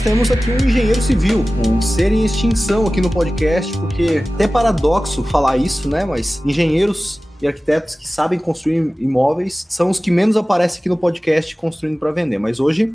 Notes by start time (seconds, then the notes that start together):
Already playing: G3 D4 G4 G5, downlifter
0.07 G1, closed hi-hat
0.24 closed hi-hat
0.33 kick
0.42 closed hi-hat
0.59 G1, kick, closed hi-hat
0.94 closed hi-hat
1.12 kick
1.29 snare, closed hi-hat
1.47 closed hi-hat
1.64 A#1, closed hi-hat
1.82 closed hi-hat
1.99 G1, kick, closed hi-hat
2.34 closed hi-hat
2.51 F1, kick
2.69 snare, closed hi-hat
2.86 G1, closed hi-hat
3.03 closed hi-hat
3.12 kick
3.21 closed hi-hat
3.38 kick, closed hi-hat
3.73 G2, closed hi-hat
3.91 kick
4.08 snare, closed hi-hat
4.25 G1, closed hi-hat
4.43 closed hi-hat
4.60 F1, closed hi-hat
4.78 G1, kick, closed hi-hat
5.13 C6, closed hi-hat
5.30 F1, kick
5.48 snare, closed hi-hat
5.65 G1, closed hi-hat
5.83 closed hi-hat
5.91 kick
6.00 closed hi-hat
6.17 G1, kick, closed hi-hat
6.53 closed hi-hat
6.70 kick
6.87 snare, closed hi-hat
7.05 closed hi-hat
7.22 A#1, closed hi-hat
7.40 closed hi-hat
7.57 G1, kick, closed hi-hat
7.92 closed hi-hat
8.09 F1, kick
8.27 snare, closed hi-hat
8.44 G1, closed hi-hat
8.62 closed hi-hat
8.70 kick
8.79 closed hi-hat
8.96 G1, kick, closed hi-hat
9.32 G1, closed hi-hat
9.49 kick
9.66 snare, closed hi-hat
9.84 F1, closed hi-hat
10.01 closed hi-hat
10.19 closed hi-hat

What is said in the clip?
temos aqui um engenheiro civil, um ser em extinção aqui no podcast, porque até paradoxo falar isso, né? Mas engenheiros e arquitetos que sabem construir imóveis são os que menos aparecem aqui no podcast Construindo para Vender. Mas hoje